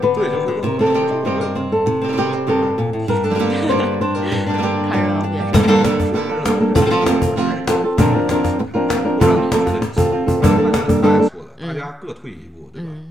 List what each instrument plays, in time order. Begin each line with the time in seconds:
Already playing: nylon-string guitar B3
0.02 nylon-string guitar D3 B4, muted nylon-string guitar stroke
0.17 nylon-string guitar G3 B3 G4
0.33 nylon-string guitar D#3
0.48 nylon-string guitar D3
0.63 nylon-string guitar C3 A#4, muted nylon-string guitar stroke
0.79 nylon-string guitar D#3 G3 C4 G4 A4
0.85 nylon-string guitar D#3 G3 C4 G4
0.90 nylon-string guitar D#3 G3 C4 G4
0.94 nylon-string guitar C3 D#3 G3 C4 G4
1.09 nylon-string guitar G3 C4 G4 D#5
1.25 nylon-string guitar G2 C3 D#3 G3 C4 G4 C5
1.40 nylon-string guitar G3 C4 G4 A#4
1.55 nylon-string guitar C4, muted nylon-string guitar stroke
1.72 nylon-string guitar A4
1.86 nylon-string guitar C3, muted nylon-string guitar stroke
2.01 nylon-string guitar D#3 G3 C4 G4
2.08 nylon-string guitar D#3 G3 C4 G4
2.12 nylon-string guitar D#3 G3 C4 G4
2.17 nylon-string guitar C3 D#3 G3 C4 G4
2.32 nylon-string guitar G3 C4 F#4 G4
2.47 nylon-string guitar G2 C3 D#3 G3 C4 G4 A4
2.62 nylon-string guitar G3 C4 G4
2.78 nylon-string guitar A#2, muted nylon-string guitar stroke
2.93 nylon-string guitar A2
3.08 nylon-string guitar G2 A#4, muted nylon-string guitar stroke
3.24 nylon-string guitar D4 A4
3.30 nylon-string guitar D3 G3 A#3 D4 G4
3.35 nylon-string guitar D3 G3 A#3 D4 G4
3.39 nylon-string guitar G2 D3 G3 A#3 D4 G4
3.69 nylon-string guitar G2 D3 G3 A#3 D4 G4 C5
4.01 nylon-string guitar D4 C5, muted nylon-string guitar stroke
4.15 nylon-string guitar A#3 D4 G4 A#4
4.19 nylon-string guitar G3
4.32 nylon-string guitar G2, muted nylon-string guitar stroke
4.47 nylon-string guitar D3 G3 A#3 D4 G4
4.53 nylon-string guitar D3 G3 A#3 D4 G4
4.58 nylon-string guitar D3 G3 A#3 D4 G4
4.62 nylon-string guitar G2 D3 G3 A#3 D4 G4
4.79 nylon-string guitar G4
4.92 nylon-string guitar G2 D3 G3 A#3 D4 G4
5.09 nylon-string guitar G4
5.23 nylon-string guitar D4, muted nylon-string guitar stroke
5.38 nylon-string guitar G3 A#3 D4 G4
5.53 nylon-string guitar G2 D3 G3 A#3 D4 A4, muted nylon-string guitar stroke, cajon bass
5.58 nylon-string guitar D3 G3 A#3 D4 A4
5.63 nylon-string guitar D3 G3 A#3 D4 A4
5.67 nylon-string guitar G2 D3 G3 A#3 D4 A4
5.72 nylon-string guitar D3 G3 A4
5.76 nylon-string guitar D3 G3 A#3 D4 A4
5.80 nylon-string guitar G2 A#3 D4 A4
5.84 nylon-string guitar D3 G3 A#3 D4 A4, cajon slap
5.99 nylon-string guitar G3 A#3 D4 A4, cajon bass, cajon slap
6.13 nylon-string guitar G2 D3 G3 A#3 D4 A4, muted nylon-string guitar stroke
6.29 nylon-string guitar G3 A#3 D4 A4
6.45 nylon-string guitar G3 A#3 D4 A4, muted nylon-string guitar stroke, cajon slap
6.60 nylon-string guitar G3 A#3 D4 A4
6.74 nylon-string guitar F3 C4 F4 A4, muted nylon-string guitar stroke, cajon bass
6.81 nylon-string guitar F3 C4 F4 A4
6.86 nylon-string guitar F3 C4 F4 A4
6.90 nylon-string guitar C3 F3 A3 C4 F4 A4
6.96 nylon-string guitar C3 F3 A3 C4 F4
7.01 nylon-string guitar C3 F3 A3 C4 F4
7.05 nylon-string guitar F2 C3 F3 A3 C4 F4 A4, cajon slap
7.21 nylon-string guitar F3 A3 C4 F4, cajon bass
7.36 nylon-string guitar F2 C3 F3 A3 C4 F4, muted nylon-string guitar stroke
7.51 nylon-string guitar F3 A3 C4 F4, cajon slap
7.67 nylon-string guitar F3 C4 F4 A4, muted nylon-string guitar stroke, cajon slap
7.84 nylon-string guitar C4 F4 A4
7.97 nylon-string guitar A#2 D3 F3 A#3 C4 D4 F4 A#4, cajon bass
8.13 nylon-string guitar F3 A#3 C4 D4 F4 A#4
8.27 nylon-string guitar D3 F3 A#3 C4 D4 F4 A#4, cajon slap
8.43 nylon-string guitar A#3 C4 F4, cajon bass, cajon slap
8.59 muted nylon-string guitar stroke
8.74 nylon-string guitar F3 A#3 C4 D4 F4 A#4
8.89 nylon-string guitar A#3 C4 F4, cajon slap
9.05 nylon-string guitar F3 C4 D4 A#4
9.20 nylon-string guitar F2 C3 F3 A3 C4 F4 A4, cajon bass
9.35 nylon-string guitar F3 A3 C4 F4 A4
9.51 nylon-string guitar F3 A3 C4 F4 A4, cajon slap
9.66 nylon-string guitar F3 A3 C4 F4, cajon bass, cajon slap
9.82 muted nylon-string guitar stroke, cajon slap
9.96 nylon-string guitar F3 A3 C4 F4 A4, cajon bass
10.12 nylon-string guitar F3 A3 C4 F4
10.26 nylon-string guitar C4 F4 A4, cajon bass
10.42 nylon-string guitar G2 D3 G3 A#3 D4 A4, cajon bass
10.57 nylon-string guitar G3 A#3 D4 A4
10.73 nylon-string guitar G3 A#3 D4 A4, muted nylon-string guitar stroke, cajon slap
10.88 nylon-string guitar G3 A#3 D4 A4, cajon bass
11.03 nylon-string guitar G2 D3 G3 A#3 D4 A4, muted nylon-string guitar stroke, cajon slap
11.19 nylon-string guitar G3 A#3 D4 A4